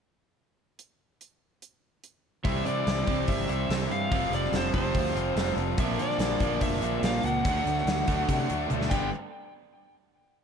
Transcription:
0.79 closed hi-hat
1.21 closed hi-hat
1.62 closed hi-hat
2.04 closed hi-hat
2.44 C2 C3 E3 G3 C4 E4 E5, kick, open hi-hat
2.65 C3 D5, open hi-hat
2.87 C2, snare, open hi-hat
3.07 C2 C3 G3 C4, kick, open hi-hat
3.28 G1 E5, kick, open hi-hat
3.48 C2 C3 E3 G3 C4 E4 E5, open hi-hat
3.69 C2 C3 E3 G3 C4 E4, snare, open hi-hat
3.91 G2 F5, open hi-hat
4.11 F1 F2 C3 F3 G3 C4 F4, kick, open hi-hat
4.30 F1, open hi-hat
4.34 D5
4.45 snare
4.52 F1, snare, open hi-hat
4.56 C5
4.74 F1 F2 C3 F3 C5, kick, open hi-hat
4.95 D2, kick, open hi-hat
5.06 snare
5.15 F1 F3 G3 C4 F4, open hi-hat
5.36 F1 F3 G3 C4 F4, snare, open hi-hat
5.49 B3 C4
5.54 F1 D4 E4, open hi-hat
5.59 F4 G4
5.66 A4 B4
5.71 C5 D5
5.77 A#1 A#2 D3 F3 A#3 C4 D4 A#4 D5 E5, kick, open hi-hat, shaker
5.98 A#2 D5, open hi-hat, shaker
6.11 snare
6.18 A#1, snare, open hi-hat, shaker
6.40 A#1 A#2 F3 A#3, kick, open hi-hat, shaker
6.61 F1 E5, kick, open hi-hat, shaker
6.73 snare
6.81 A#1 A#2 D3 F3 A#3 D4, open hi-hat, shaker
7.02 A#1 A#2 D3 F3 A#3 D4 F5, snare, open hi-hat, shaker
7.23 C#2 F#5, open hi-hat, shaker
7.44 D2 D3 F#3 A3 D4 F#4 E5, kick, open hi-hat, shaker
7.65 D2, open hi-hat, shaker
7.78 snare
7.85 D2, snare, open hi-hat, shaker
8.07 D2 D3 A3 D4, kick, open hi-hat, shaker
8.28 C3, kick, open hi-hat, shaker
8.49 D2 D3 F#3 A3 D4, open hi-hat, shaker
8.70 D2 D3 F#3 A3 D4, high tom, shaker
8.81 snare
8.90 G1 G2 D3 G3 B3 D4 G4 A4 F5 G5, kick, crash, shaker

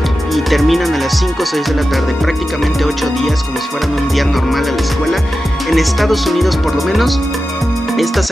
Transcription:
Already playing: G#3 B3 D#4 F#4 A#4 F#5 G#5 A#5, downlifter
0.04 D#2, kick, high agogo, shaker
0.19 shaker
0.31 shaker
0.46 B1, cross-stick, snare, high agogo, shaker
0.58 kick, shaker
0.74 shaker
0.85 D#2, shaker
1.00 high agogo, shaker
1.13 kick, shaker
1.27 shaker
1.40 cross-stick, high agogo, shaker
1.54 shaker
1.66 C#4, kick, clap, low woodblock, shaker
1.81 B1, high agogo, shaker
1.91 C#2 G#3 B3 D#4 F4 F5 A#5 D#6, snare, shaker
1.96 A#4
2.20 C#2 D#4, kick, high agogo, shaker
2.36 shaker
2.48 shaker
2.62 B1, cross-stick, high agogo, shaker
2.74 C#4, kick, shaker
2.90 shaker
3.01 C#2 B3, cross-stick, shaker
3.16 high agogo, shaker
3.29 kick, shaker
3.44 shaker
3.56 cross-stick, high agogo, shaker
3.70 shaker
3.83 B1, kick, clap, low woodblock, shaker
3.97 cross-stick, high agogo, shaker
4.10 C#2, shaker
4.25 B1
4.34 C#2 G#3 A#3 C4 F4 A#4 G#5 C#6, kick, high agogo, shaker
4.39 C#4 A#4
4.52 shaker
4.64 shaker
4.78 A#1, cross-stick, snare, high agogo, shaker
4.91 kick, clap, shaker
5.07 shaker
5.18 C#2, kick, shaker
5.33 cross-stick, high agogo, shaker
5.45 G#1, kick, shaker
5.60 snare, shaker
5.72 A#1, cross-stick, high agogo, shaker
5.87 C#2, shaker
5.99 C#2 C#4, kick, clap, low woodblock, shaker
6.14 A#1, high agogo, shaker
6.26 D#4, snare, shaker
6.41 C#2, shaker
6.51 D#2 F#3 C#4 D#4 F4 C#5 D#5 D#6, kick, high agogo, shaker
6.56 A#4
6.68 shaker
6.80 shaker
6.95 C#2, cross-stick, high agogo, shaker
7.07 C#4, kick, shaker
7.23 shaker
7.34 D#2, cross-stick, shaker
7.49 high agogo, shaker
7.61 A#3, kick, shaker
7.76 shaker
7.88 A#3, cross-stick, high agogo, shaker
8.03 shaker
8.15 C#2, kick, clap, low woodblock, shaker

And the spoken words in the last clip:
y terminan a las 5 o 6 de la tarde, prácticamente 8 días como si fueran un día normal a la escuela. En Estados Unidos por lo menos estas